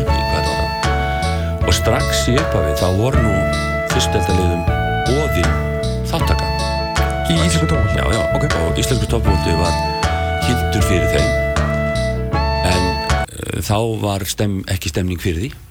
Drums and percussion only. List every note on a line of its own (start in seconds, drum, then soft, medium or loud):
0.08 kick loud
0.46 tambourine medium
0.84 kick loud
0.84 clap medium
1.22 tambourine medium
1.61 kick loud
2.00 tambourine medium
2.38 kick loud
2.38 clap medium
2.77 tambourine medium
3.14 kick loud
3.53 tambourine medium
3.91 kick loud
3.91 clap loud
4.29 tambourine medium
4.68 kick loud
5.06 tambourine medium
5.44 kick loud
5.44 clap medium
5.83 tambourine medium
6.21 kick loud
6.59 tambourine medium
6.97 kick loud
6.97 clap loud
7.36 tambourine medium
7.74 kick loud
8.13 tambourine medium
8.51 kick loud
8.51 clap medium
8.90 tambourine medium
9.27 kick loud
9.65 tambourine medium
10.03 kick medium
10.03 clap loud
10.42 tambourine medium
10.80 kick loud
11.18 tambourine medium
11.57 kick loud
11.57 clap medium
11.95 tambourine medium
12.33 kick loud
12.71 tambourine medium
13.10 kick loud
13.10 clap loud